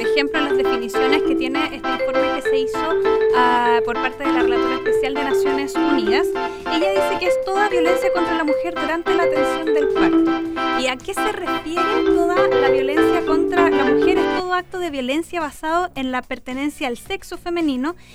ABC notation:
X:1
M:4/4
L:1/8
Q:1/4=200
K:C
V:1 name="Marimba"
A3 G3 A G | E4 z c c2 | A3 G A A3 | A4 E G2 z |
A3 G3 E F | G4 z d d2 | c3 B c c3 | c4 G c c2 |
A G E E4- E- | E6 z [EG] | [EG]2 [Gc] [GB] [Gc]2 [EA]2 | [DG]2 [DG]2 [DA] [EG]2 z |]
V:2 name="Transistor combo organ"
z2 [CEG] z [CEG] z [CEG] z | z2 [CEG] z [CEG] z [CEG] z | z2 [CEA] z [CEA] z [CEA] z | z2 [CEA] z [CEA] z [CEc] z |
z2 [CFA] z [CFA] z [CFA] z | z2 [CFA] z [CFA] z [CFA] z | z2 [CEG] z [CEG] z [CEA] z | z2 [CEG] z [CEG] z [CEG] z |
z2 [CEG] z [CEG] z [CEG] z | z2 [CEG] z [CEG] z [CEGe] c | z2 [CEG] [CEG] z2 [CEG] z | z2 [B,DG] [B,DG] z2 [B,DG] z |]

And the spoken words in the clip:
ejemplo, en las definiciones que tiene este informe que se hizo ah, por parte de la Relatora Especial de Naciones Unidas, ella dice que es toda violencia contra la mujer durante la atención del parto. ¿Y a qué se refiere toda la violencia contra la mujer? Es todo acto de violencia basado en la pertenencia al sexo femenino